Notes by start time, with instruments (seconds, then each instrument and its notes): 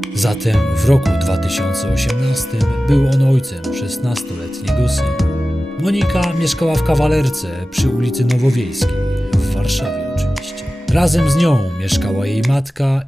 Already playing: synth keys F#3 C#4 D#4 E4 B4
0.03 finger snap
0.54 fingered electric bass D#2, grand piano C#5, kick
1.05 fingered electric bass E2, synth keys G3 B3 C#4 E4 B4, grand piano E5, kick, closed hi-hat
1.11 synth keys G#3
1.57 grand piano C#5
1.88 fingered electric bass B1
2.09 grand piano B4, finger snap, closed hi-hat
2.39 muted fingered electric bass stroke
2.61 fingered electric bass B1, grand piano A#4, kick, closed hi-hat
2.91 grand piano B4
3.12 closed hi-hat
3.63 synth keys G#3 B3 C#4 E4 B4, closed hi-hat
4.16 finger snap, closed hi-hat
4.67 fingered electric bass C#2, grand piano D#5, closed hi-hat
4.89 grand piano D#5
4.98 grand piano C#5
5.19 fingered electric bass D#2, synth keys G3 C#4 D#4 E4 A#4, kick, closed hi-hat
6.01 fingered electric bass A#1, grand piano C#5, kick
6.23 finger snap, closed hi-hat
6.53 muted fingered electric bass stroke
6.75 fingered electric bass A#1, grand piano A#4, closed hi-hat
7.26 closed hi-hat
7.77 synth keys G3 C#4 D#4 E4 F#4, kick, closed hi-hat
7.86 synth keys G4
8.30 finger snap, closed hi-hat
8.81 fingered electric bass G1, grand piano B4, kick, closed hi-hat
9.32 fingered electric bass G#1, synth keys G#3 B3 C#4 F#4 G#4, kick, closed hi-hat
9.41 synth keys B4
9.79 grand piano E5
9.85 grand piano D#5
10.15 fingered electric bass F#1
10.36 finger snap, closed hi-hat
10.67 muted fingered electric bass stroke
10.88 fingered electric bass F#1, kick, closed hi-hat
11.18 grand piano C#5
11.40 closed hi-hat
11.91 synth keys G#3 B3 C#4 F#4 C#5, kick, closed hi-hat
12.44 finger snap, closed hi-hat